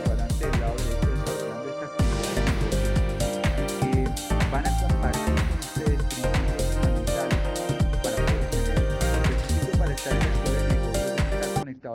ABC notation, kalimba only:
X:1
M:4/4
L:1/16
Q:"Swing 16ths" 1/4=124
K:Gm
V:1 name="Kalimba"
z16 | z6 c2 z2 d2 z3 g | z6 g6 z4 | z6 c2 z2 d2 z4 |
z2 c3 z B2 c6 z2 | z6 c2 z2 d2 z3 g |]